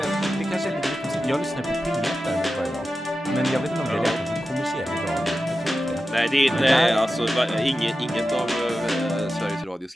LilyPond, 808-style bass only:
\new Staff \with { instrumentName = "808-style bass" } { \clef bass \time 4/4 \key e \phrygian \tempo 4 = 149 e,,8 e,16 e,,8. e,,8 r8 e,4. | e,,8. e,,8. e,,8 r8 e,,4 r8 | e,,8 e,16 e,8. e,,4 e,,4. | e,,8. b,,8. e,,4 e,,4. |
d,8 d16 d,8. d,8 r8 d4. | d,8. d,8. d,8 r8 d,4 r8 | }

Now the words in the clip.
Ja. det kanske är lite mycket musik. Jag lyssnar ju på P1 däremot varje dag. Men jag vet inte om det Ja. räknas som kommersiell radio. Jag tror inte det. Nej, det är, nej där- alltså inget, inget av eh, Sveriges Radios